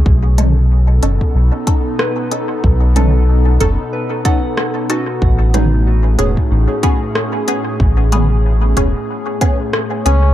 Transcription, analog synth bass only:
X:1
M:4/4
L:1/8
Q:"Swing 16ths" 1/4=93
K:Bmix
V:1 name="Analog synth bass" clef=bass
B,,,3 F,,, B,,, z3 | B,,,3 F,,, z4 | A,,,3 E,,, A,,, z3 | A,,,3 E,,, z3 C,, |]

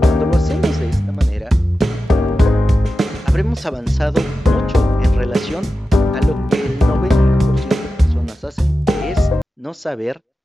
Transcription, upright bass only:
X:1
M:4/4
L:1/16
Q:1/4=102
K:Cm
V:1 name="Upright bass" clef=bass
E,,6 G,,2 z2 F,,2 B,,,2 G,,,2 | A,,,4 z2 D,,2 z2 C,,2 F,,,2 ^F,,,2 | G,,,4 z2 A,,,2 G,,, z =B,,,2 z B,,, _B,,, =B,,, | C,,4 z2 E,,2 z2 D,,2 G,,,2 ^F,,,2 |]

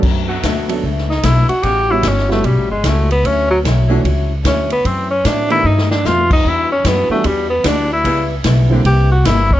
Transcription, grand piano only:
X:1
M:4/4
L:1/8
Q:"Swing" 1/4=150
K:Bm
V:1 name="Grand piano"
z3 [F,B,CDA] z4 | z [G,B,CEF] z [G,B,CEF] z4 | z3 [E,A,CDF] z4 | z3 [^D,A,B,=DG] z4 |
z3 [E,G,B,DF] z4 | z3 [D,G,^A,=CE] z4 |]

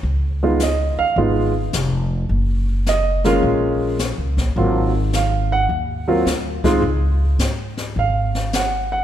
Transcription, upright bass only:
X:1
M:4/4
L:1/8
Q:"Swing" 1/4=106
K:Dblyd
V:1 name="Upright bass" clef=bass
D,,3 z A,,,2 F,,,2 | _G,,,4 B,,,2- (3B,,, D,, B,,, | A,,,4 E,,2 =D,,2 | D,,2 A,,2 A,,,4 |]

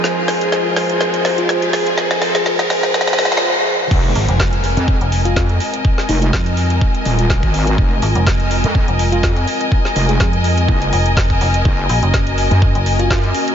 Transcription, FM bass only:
X:1
M:4/4
L:1/16
Q:"Swing 16ths" 1/4=124
K:Fphr
V:1 name="FM bass" clef=bass
z16 | z16 | z2 A,,, F,,,4 z2 F,,,3 z4 | z4 F,,4 z8 |
z2 A,,, F,,,4 z2 F,,,3 z4 | z4 F,,4 z2 F,,,2 F,,,2 F,,,2 | z2 B,,, G,,,4 z2 G,,,3 z4 |]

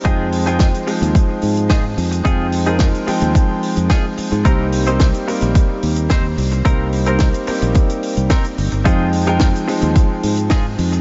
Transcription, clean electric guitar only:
X:1
M:4/4
L:1/16
Q:1/4=109
K:Fm
V:1 name="Clean electric guitar"
[EFA]2 z [EFA] z8 [EFA] z3 | [EFA]2 z [EFA] z8 [EFA] z3 | [CEB]2 z [CEc] z8 [CEc] z3 | [CEB]2 z [CEB] z8 [CEB] z3 |
[EFA]2 z [EFB] z8 [EFA] z3 |]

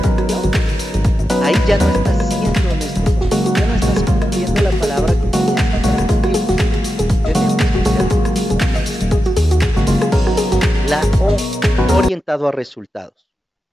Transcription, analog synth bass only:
X:1
M:4/4
L:1/16
Q:"Swing 16ths" 1/4=119
K:G#m
V:1 name="Analog synth bass" clef=bass
z3 G,,, z3 G,,, z G,,, z3 G,,, D,, G,,, | z3 D,,, z3 D,,, z D,,, z3 D,,, A,,, D,,, | z3 D,,, z3 D,,, z D,,, z3 D,,, A,,, D,,, | z3 D,,, z3 D,,, z D,,, z3 D,,, A,,, D,,, |
z3 D,,, z3 D,,, z2 D,,2 z G,,, F,,, z | z3 G,,, z3 G,,, z G,,, z3 G,,, D,, G,,, |]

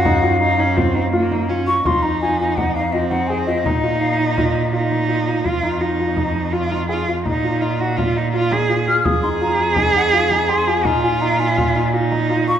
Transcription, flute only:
X:1
M:5/4
L:1/16
Q:1/4=167
K:Fphr
V:1 name="Flute"
f16 z2 d'2 | c'2 b2 a2 a2 g2 f2 e2 g2 a2 e2- | e4 f2 e8 z6 | z16 z4 |
z16 z2 f'3/2 f'/2 | e'2 c'2 b4 a2 g2 f2 a2 c'2 a2- | a2 a2 b2 a8 z4 d'2 |]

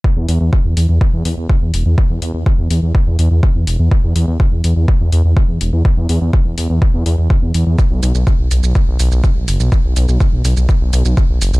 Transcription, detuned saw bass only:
X:1
M:4/4
L:1/16
Q:1/4=124
K:Bphr
V:1 name="Detuned saw bass" clef=bass
z E,, E,, E,, z E,, E,, E,, z E,, E,, E,, z E,, E,,, E,, | z E,, E,, E,, z E,, E,, E,, z E,, E,, E,, z E,, E,,, E,, | z E,, E,, E,, z E,, E,, E,, z E,, E,, E,, z E,, E,,, E,, | z E,, E,, E,, z E,, E,, E,, z E,, E,, E,, z E,, E,, E,, |
z B,,, B,,, B,,, z B,,, B,,, B,,, z B,,, B,,, B,,, z B,,, F,,, B,,, | z B,,, B,,, B,,, z B,,, B,,, B,,, z B,,, B,,, B,,, z B,,, F,,, B,,, |]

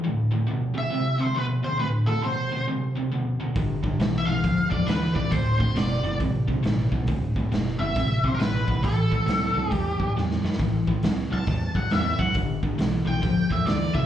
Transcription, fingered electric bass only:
X:1
M:4/4
L:1/8
Q:"Swing" 1/4=136
K:Dmix
V:1 name="Fingered electric bass" clef=bass
z8 | z8 | G,,,2 B,,, B,,, D,, E,, D,, ^C,, | D,,,2 F,,, F,,, A,,, B,,, A,,, B,,, |
D,,,2 F,,, F,,, A,,, B,,, A,,, ^G,,, | A,,,2 ^C,, C,, E,, F,, E,, F,, | A,,,2 ^C,, C,, E,, F,, E,, F,, | G,,,2 B,,, B,,, D,, E,, D,, C,, |]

